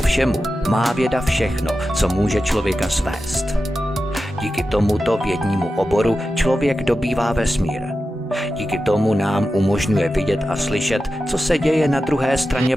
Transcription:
0.00 0.36 B1 loud
0.00 3.29 D3 medium
0.00 4.96 D3 medium
0.00 4.96 B3 medium
0.00 3.30 B3 medium
0.00 3.31 F#4 medium
0.00 0.19 E5 loud
0.00 closed hi-hat medium
0.05 3.31 F#4 medium
0.24 0.39 D5 medium
0.34 0.44 F#3 loud
0.34 closed hi-hat medium
0.44 0.60 E5 medium
0.44 0.64 E6 medium
0.44 closed hi-hat medium
0.65 0.87 B2 loud
0.65 1.04 D5 medium
0.65 1.24 D6 medium
0.65 closed hi-hat medium
0.85 1.06 F#3 loud
0.85 snare loud
0.85 clap medium
0.85 closed hi-hat medium
1.07 1.22 F#5 medium
1.27 1.37 B1 loud
1.27 1.43 E5 medium
1.27 closed hi-hat medium
1.38 1.48 B1 loud
1.48 2.27 B1 loud
1.58 closed hi-hat medium
1.69 1.84 D5 loud
1.69 closed hi-hat medium
1.89 2.05 E5 medium
1.89 2.48 C#6 medium
2.00 closed hi-hat medium
2.10 2.25 F#5 medium
2.10 closed hi-hat medium
2.31 3.15 B1 loud
2.31 2.70 E5 medium
2.51 3.30 B5 medium
2.51 snare loud
2.51 clap medium
2.72 3.31 D5 medium
2.72 closed hi-hat medium
2.83 snare medium
2.93 closed hi-hat medium
3.13 3.25 D2 loud
3.13 cross-stick loud
3.13 open hi-hat medium
3.24 3.34 B1 loud
3.24 closed hi-hat medium
3.32 3.94 G1 loud
3.32 4.95 D3 medium
3.32 4.96 B3 medium
3.32 6.62 G4 medium
3.32 3.50 E5 loud
3.32 closed hi-hat medium
3.36 4.98 G4 medium
3.55 3.71 D5 medium
3.65 closed hi-hat medium
3.75 3.91 E5 medium
3.75 3.95 D6 medium
3.75 closed hi-hat medium
3.96 4.18 G1 loud
3.96 4.35 D5 medium
3.96 4.55 C#6 medium
3.96 closed hi-hat medium
4.16 4.37 G2 loud
4.16 snare loud
4.16 clap medium
4.16 closed hi-hat medium
4.38 4.54 G5 loud
4.58 4.68 F#1 loud
4.58 4.74 F#5 medium
4.58 closed hi-hat medium
4.69 4.79 F#1 loud
4.79 4.99 E2 loud
4.89 closed hi-hat medium
4.98 6.61 E3 medium
4.98 6.64 E3 medium
4.98 6.64 B3 medium
4.98 6.62 B3 medium
4.98 5.15 E5 loud
5.02 6.63 G4 medium
5.20 5.36 F#5 medium
5.20 6.61 B5 medium
5.41 5.57 G5 medium
5.62 6.01 F#5 medium
6.03 6.42 E5 medium
6.44 6.60 D5 medium
6.63 9.91 D3 medium
6.63 11.58 D3 medium
6.63 9.92 B3 medium
6.63 12.67 B3 medium
6.63 9.93 F#4 medium
6.63 6.81 E5 loud
6.67 9.93 F#4 medium
6.86 7.01 D5 medium
7.07 7.22 E5 medium
7.27 7.66 D5 medium
7.69 7.84 F#5 medium
7.89 8.05 E5 medium
8.31 8.46 D5 loud
8.51 8.67 E5 medium
8.72 8.88 F#5 medium
8.93 9.32 E5 medium
9.34 9.93 D5 medium
9.94 11.57 D3 medium
9.94 11.58 B3 medium
9.94 11.60 G4 medium
9.94 10.12 E5 loud
9.98 11.60 G4 medium
10.17 10.33 D5 medium
10.38 10.53 E5 medium
10.59 10.97 D5 medium
11.00 11.16 G5 medium
11.20 11.36 F#5 medium
11.60 12.67 E3 medium
11.60 12.67 B3 medium
11.60 12.67 G4 medium
11.60 11.77 E5 loud
11.64 12.67 G4 medium
11.83 11.98 F#5 medium
12.03 12.19 G5 medium
12.24 12.63 F#5 medium
12.45 reverse cymbal medium

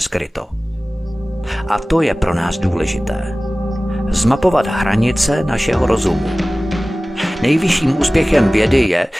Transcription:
0.50 1.47 A1 medium
0.50 8.87 G3 medium
0.50 8.87 A3 medium
0.50 8.87 G4 medium
0.50 5.69 C5 medium
1.50 1.66 A1 loud
2.80 4.08 A1 medium
4.11 4.27 A1 medium
4.76 5.05 E1 medium
5.09 5.25 A1 medium
5.41 5.70 E1 medium
5.71 6.69 A1 medium
5.71 7.97 G3 medium
5.71 7.98 E4 medium
5.71 8.87 E4 medium
5.71 8.87 F#5 medium
5.71 kick medium
5.71 ride medium
5.76 8.00 F#4 medium
6.06 ride medium
6.26 snare soft
6.39 snare loud
6.39 ride medium
6.71 6.87 A1 medium
6.71 snare medium
6.71 ride medium
7.04 ride medium
7.22 snare medium
7.22 ride medium
7.37 ride medium
7.57 snare soft
7.68 snare medium
7.68 ride medium
8.00 8.87 A1 medium
8.00 8.30 G3 medium
8.00 8.31 E4 medium
8.00 8.31 F#4 medium
8.00 ride medium
8.32 8.87 G3 medium
8.32 8.87 E4 medium
8.32 ride medium
8.37 8.87 F#4 medium
8.53 snare soft
8.66 kick medium
8.66 ride medium

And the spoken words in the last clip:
skryto. A to je pro nás důležité. Zmapovat hranice našeho rozumu. Nejvyšším úspěchem vědy je,